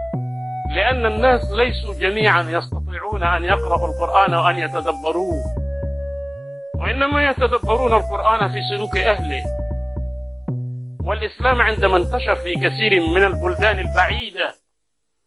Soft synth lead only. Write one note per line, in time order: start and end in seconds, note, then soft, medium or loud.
0.00 0.16 E5 loud
0.14 1.20 F#5 loud
1.18 2.21 D5 loud
3.50 3.74 A#4 loud
3.77 4.30 C5 loud
4.28 5.07 G5 loud
5.06 5.31 D#5 loud
5.32 5.53 D#5 medium
5.52 5.59 D5 medium
5.57 5.97 C#5 loud
5.98 7.34 C#5 loud
7.64 7.92 D5 loud
7.90 8.43 E5 loud
8.41 9.46 F#5 loud
9.45 10.48 D5 medium
11.78 12.05 A#4 loud
12.04 12.57 C5 medium
12.56 13.34 G5 loud
13.33 13.60 D#5 loud
13.59 13.84 F#5 loud
13.85 14.09 E5 loud
14.11 14.20 G#5 loud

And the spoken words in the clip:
لأن الناس ليسوا جميعا يستطيعون أن يقرأوا القرآن وأن يتدبروه. وإنما يتدبرون القرآن في سلوك أهله. والإسلام عندما انتشر في كثير من البلدان البعيدة